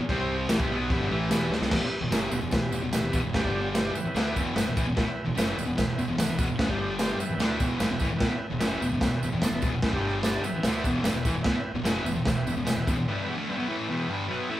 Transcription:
0.00 muted fingered electric bass stroke, muted distorted electric guitar stroke
0.09 C2 C3 G3 C4 G4 C5 G5, kick, crash
0.49 A1 A2 E3 G4 B4 E5, snare, tambourine, crash
0.60 C2 C3 G3, kick
0.70 B1 B2 F#3 B3
0.89 E1 E2 B2 G4 B4 E5, kick, crash
1.00 G1 G2 D3
1.09 A1 A2 E3 A3
1.29 E1 E2 B2 E3 G4 B4 E5, snare, tambourine, crash
1.50 D2 D3 A3, snare
1.59 C2 C3 G3, snare
1.70 E1 E2 B2 G4 B4, kick, snare, crash
1.74 E5
1.81 muted distorted electric guitar stroke, muted fingered electric bass stroke
2.01 E1 E2 B2
2.11 F#1 F#2 C#3 F#3 G4 B4 E5, snare, tambourine, crash
2.32 E1 E2 B2, tambourine
2.40 E1 E2 B2
2.51 E1 E2 B2 G4 B4, kick, snare, tambourine, crash
2.56 E5
2.72 E1 E2 B2, tambourine
2.82 E1 E2 B2
2.92 E1 E2 B2 G4 B4 E5, snare, tambourine, crash
3.02 E1 E2 B2
3.12 E1 E2 B2, kick, tambourine
3.22 E1 E2 B2
3.33 F#1 F#2 C#3 G4 B4 G5, kick, snare, crash
3.43 G1 G2 D3 G3 G4 D5 G5, kick
3.72 G4 D5 G5, snare, tambourine, crash
3.94 B4 E5 G5, muted distorted electric guitar stroke, muted fingered electric bass stroke, tambourine
4.05 muted fingered electric bass stroke, muted distorted electric guitar stroke
4.14 D2 D3 A3 D4, snare, tambourine, crash
4.34 E1 E2 B2 E3, kick, tambourine
4.54 G1 G2 D3 B4 E5 G5, snare, tambourine, crash
4.66 E1 E2 B2
4.76 A1 A2 E3, kick, tambourine
4.87 E1 E2 B2
4.95 E1 E2 B2 B4 E5, kick, snare, crash
5.00 G5
5.06 muted distorted electric guitar stroke, muted fingered electric bass stroke
5.26 E1 E2 B2
5.35 F#1 F#2 C#3 F#3 B4 E5 G5, snare, tambourine, crash
5.57 E1 E2 B2, tambourine
5.66 E1 E2 B2
5.77 E1 E2 B2 B4 E5 G5, kick, snare, tambourine, crash
5.98 E1 E2 B2, tambourine
6.08 E1 E2 B2
6.18 E1 E2 B2 B4 E5 F#5, snare, tambourine, crash
6.28 E1 E2 B2
6.38 E1 E2 B2, kick, tambourine
6.48 E1 E2 B2
6.58 F#1 F#2 C#3 B4 E5 F#5, kick, snare, crash
6.69 G1 G2 D3 G3 G4 D5 G5, kick
6.99 G4 D5 G5, snare, tambourine, crash
7.19 B4 E5 G5, muted distorted electric guitar stroke, muted fingered electric bass stroke, tambourine
7.29 muted fingered electric bass stroke, muted distorted electric guitar stroke
7.38 D2 D3 A3 D4, snare, tambourine, crash
7.59 E1 E2 B2 E3, kick, tambourine
7.78 G1 G2 D3 B4 E5 G5, snare, tambourine, crash
7.90 E1 E2 B2
7.99 A1 A2 E3, kick, tambourine
8.10 E1 E2 B2
8.17 E1 E2 B4 E5 G5, kick, snare, crash
8.22 B2
8.31 muted distorted electric guitar stroke, muted fingered electric bass stroke
8.50 E1 E2 B2
8.58 F#1 F#2 C#3 B4 E5 G5, snare, tambourine, crash
8.62 F#3
8.81 E1 E2 B2, tambourine
8.92 E1 E2 B2
9.01 E1 E2 B2 B4 E5 G5, kick, snare, tambourine, crash
9.23 E1 E2 B2, tambourine
9.32 E1 E2 B2
9.41 E1 E2 B2 B4 E5 A5, snare, tambourine, crash
9.51 E1 E2 B2
9.62 E1 E2 B2, kick, tambourine
9.72 E1 E2 B2
9.82 F#1 F#2 C#3 B4 E5 G5, kick, snare, crash
9.93 G1 G2 D3 G3 G4 D5 G5, kick
10.23 G4 D5 A5, snare, tambourine, crash
10.41 B4 E5 G5, muted fingered electric bass stroke, muted distorted electric guitar stroke, tambourine
10.53 muted fingered electric bass stroke, muted distorted electric guitar stroke
10.63 D2 D3, snare, tambourine, crash
10.68 A3 D4
10.84 E1 E2 B2 E3, kick, tambourine
11.03 G1 G2 D3 B4 E5 G5, snare, tambourine, crash
11.14 E1 E2 B2
11.25 A1 A2 E3, kick, tambourine
11.33 E1 E2 B2
11.43 E1 E2 B2 B4 E5 G5, kick, snare, crash
11.53 muted fingered electric bass stroke, muted distorted electric guitar stroke
11.74 E1 E2 B2
11.83 F#1 F#2 C#3 F#3 B4 E5 G5, snare, tambourine, crash
12.04 E1 E2 B2, tambourine
12.14 E1 E2 B2
12.25 E1 E2 B2 B4 E5 G5, kick, snare, tambourine, crash
12.47 E1 E2 B2, tambourine
12.56 E1 E2 B2
12.64 E1 E2 B2 B4 E5 G5, snare, tambourine, crash
12.76 E1 E2 B2
12.87 E1 E2 B2, kick, tambourine
12.96 E1 E2 B2
13.08 G2 D3 G3 B4 E5 G5
13.26 E2 B2
13.37 D3 A3
13.48 G2 D3 B4 E5 G5
13.57 B2 F#3
13.68 A2 E3 A3
13.88 E2 B2 E3 B4 E5 G5
14.09 G2 D3 G3
14.28 B2 F#3 B3 B4 E5 G5
14.50 A2 E3 A3

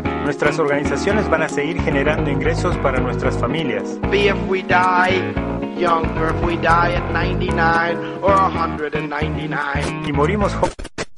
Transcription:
Already playing: G#4
0.05 D#2 D#3 F#3 C#4 F4 F#4 G#4
0.19 muted clean electric guitar stroke
0.32 muted clean electric guitar stroke
0.45 D#3 F#3 C#4 F4 F#4 G#4 A#4
0.58 muted clean electric guitar stroke
0.72 F#3 C#4 F4 G#4
0.84 D#2 F#3 C#4 F4 F#4 G#4
0.99 muted clean electric guitar stroke
1.11 D#2 C#4 F4 F#4 G#4, muted clean electric guitar stroke
1.25 muted clean electric guitar stroke
1.37 F#3 C#4 F4 G#4
1.52 C#4 F4 F#4 G#4, muted clean electric guitar stroke
1.64 muted clean electric guitar stroke
1.78 C#2, muted clean electric guitar stroke
1.91 A#1 C#4 F4 F#4 G#4
2.05 A1, muted clean electric guitar stroke
2.17 G#1 F#3 G#3 B3 D#4 F#4 G#4 A#4 B4
2.31 muted clean electric guitar stroke
2.44 G#1, muted clean electric guitar stroke
2.58 F#3 B3 D#4 F#4 A#4
2.70 F#1, muted clean electric guitar stroke
2.84 F#3 B3 D#4 G#4
2.97 G#1 F#3 B3 D#4 F#4 G#4 A#4
3.11 muted clean electric guitar stroke
3.23 G#1 B3 D#4 F#4 A#4, muted clean electric guitar stroke
3.37 muted clean electric guitar stroke
3.50 F#3 B3 D#4 G#4
3.64 B3 D#4 F#4 A#4, muted clean electric guitar stroke
3.77 muted clean electric guitar stroke
3.91 muted clean electric guitar stroke
4.03 A#1 A#3 C#4 F4 G#4 A#4
4.17 muted clean electric guitar stroke
4.30 G#3 C#4 F4 A#4
4.44 muted clean electric guitar stroke
4.56 muted clean electric guitar stroke
4.70 A#2 G#3 C#4 F4 G#4 A#4 C#5
4.82 muted clean electric guitar stroke
4.97 G#3 C#4 F4 A#4
5.09 G#2 G#3 C#4 F4 G#4 A#4
5.23 muted clean electric guitar stroke
5.35 A#1 C#4 F4 G#4 C#5, muted clean electric guitar stroke
5.50 muted clean electric guitar stroke
5.62 G#3 C#4 F4 A#4
5.76 C#4 F4 G#4 A#4, muted clean electric guitar stroke
5.89 muted clean electric guitar stroke
6.03 A#1, muted clean electric guitar stroke
6.15 F1 F3 B3 D#4 F4 G#4 B4
6.29 F#1, muted clean electric guitar stroke
6.42 F1 G#3 D#4 F4 B4
6.56 muted clean electric guitar stroke
6.68 F1 G#4 F5, muted clean electric guitar stroke
6.82 G#3 D#4 F4 C#5 D#5
6.95 F1 F4 C#5
7.09 G#3 D#4 F4 B4
7.22 G#1 G#3 C#4 D#4 F4 A#4 B4
7.36 B3 G#4, muted clean electric guitar stroke
7.48 C#2 C#3 D#4 F4 G#4 B4, muted clean electric guitar stroke
7.62 muted clean electric guitar stroke
7.75 G#3 D#4 F4 B4
7.88 D#4 F4 G#4 B4, muted clean electric guitar stroke
8.02 muted clean electric guitar stroke
8.15 muted clean electric guitar stroke
8.27 E2 D#4 F4 G#4 B4
8.42 muted clean electric guitar stroke
8.54 D#2 F#3 C#4 F4 G#4
8.68 muted clean electric guitar stroke
8.81 muted clean electric guitar stroke
8.95 D#3 F#3 C#4 F4 A#4
9.07 muted clean electric guitar stroke
9.21 D#2 F#3 C#4 F4 G#4
9.34 D#3 F#3 C#4 F4 G#4
9.48 muted clean electric guitar stroke
9.61 muted clean electric guitar stroke
9.75 D#2, muted clean electric guitar stroke
9.87 D#3 F#3 C#4 F4 G#4
10.01 muted clean electric guitar stroke
10.14 D#2, muted clean electric guitar stroke
10.28 muted clean electric guitar stroke
10.40 A1
10.54 muted clean electric guitar stroke

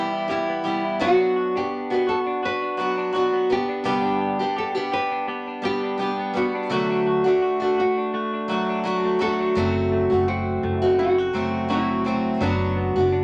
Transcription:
Already playing: E3 G3 B3 E4 G4
0.14 E4
0.28 E3 G3 B3 E4 G4
0.49 B3
0.64 E3 G3 B3 E4 G4
0.85 E4
0.99 F#3 B3 D4 F#4
1.21 D4
1.36 F#4
1.56 B3 D4 G4
1.90 B3 D4 F#4
2.07 F#4 A4
2.27 D4
2.43 F#4 B4
2.62 D4
2.77 F#3 B3 D4 F#4
2.98 D4
3.13 F#3 B3 D4 F#4
3.33 B3
3.50 B3 D4 G4
3.69 D4
3.84 G2 D3 G3 B3 D4 G4
4.05 D4
4.21 G4
4.39 G3 B3 D4 G4
4.57 G4 A4
4.75 G3 B3 D4 G4
4.92 G4 B4
5.12 D4
5.28 B3 G4
5.47 D4
5.62 G3 B3 D4 G4
5.83 D4
5.98 G3 B3 D4 G4
6.19 B3
6.33 G3 B3 D4 F#4
6.55 D4
6.69 D3 F#3 A3 D4 F#4
6.90 D4
7.06 F#4
7.24 A3 D4 F#4
7.42 F#4
7.60 A3 D4 F#4
7.78 F#4
7.98 D4
8.14 A3 F#4
8.33 D4
8.48 F#3 A3 D4 F#4
8.69 D4
8.84 F#3 A3 D4 F#4
9.05 A3
9.19 F#3 A3 D4 F#4 A4
9.40 D4
9.55 F#1 F#3 A3 C4 F#4
9.92 A3
10.10 F#1 A3 C4 F#4
10.28 C4 F#4
10.63 F#1 A3
10.82 A3 C4 F#4
10.99 E4 F#4
11.18 F#4
11.33 F#1 F#3 A3 C4 F#4
11.69 F#3 A3 C4 E4 F#4
12.05 F#3 A3 C4 F#4
12.41 F#1 F#3 B3 D4 F#4
12.77 B3
12.96 F#1 B3 D4 F#4
13.13 D4

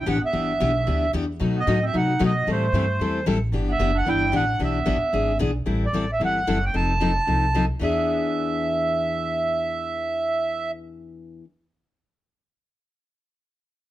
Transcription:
0.05 A1 E3 B3 D4 G4 F#5
0.21 B3, muted upright bass stroke
0.25 E5
0.33 G1 E3 B3 D4 G4
0.60 B1 E3 B3 D4 G4
0.87 D2 E3 B3 D4 G4
1.13 E2 E3 B3 D4 G4
1.39 B2 F#3 A3 D#4 F#4
1.57 B3 D#5
1.67 A2 B2 F#3 A3 D#4 F#4
1.82 C4 E5
1.93 B2 C3 F#3 A3 D#4 F#4 F#5
2.19 B2 F#3 A3 B3 D#4 F#4
2.25 D#5
2.46 A2 E3 G3 A3 C4 E4 A4
2.52 C5
2.72 G2 E3 G3 C4 E4 A4
2.99 E2 E3 G3 C4 E4 A4
3.26 A1 E3 G3 C4 E4 A4
3.52 G1 E3 B3 D4 G4
3.68 B3 E5
3.79 F#1 E3 B3 D4 G4
3.94 D4 F#5
4.05 G1 E3 B3 D4 E4 G4 G5
4.32 A1 E3 B3 D4 G4 F#5
4.59 B1 E3 B3 D4 G4
4.64 E5
4.85 A1 E3 B3 D4 G4
5.01 muted upright bass stroke
5.13 G#1 E3 B3 D4 G#4
5.39 B1 E3 B3 D4 G#4
5.66 A1 E3 G3 C4 E4 A4
5.86 D5
5.93 A1 E3 G3 C4 E4 A4
6.13 E5
6.20 G1 E3 G3 C4 E4 A4
6.25 F#5
6.47 F#1 E3 G3 C4 E4 A4
6.65 G5
6.74 F1 F3 C4 D#4 A4 A5
7.00 F3 C4 D#4 A4
7.27 C2 F3 C4 D#4 A4
7.55 F3 C4 D#4 A4
7.79 E2 E3 B3 D4 G#4 E5

